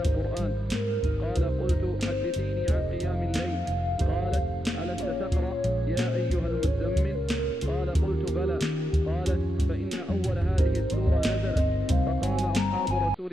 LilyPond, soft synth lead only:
\new Staff \with { instrumentName = "Soft synth lead" } { \time 4/4 \key ees \mixolydian \tempo 4 = 91 c''4 bes'4 c''4 c''4 | ees''8 f''2. des''8~ | des''4 c''8. bes'16 des''8. bes'8. aes'8 | g'2. r4 |
\key aes \major c''8 ees''4. f''8 aes''8 bes''8 aes''8 | }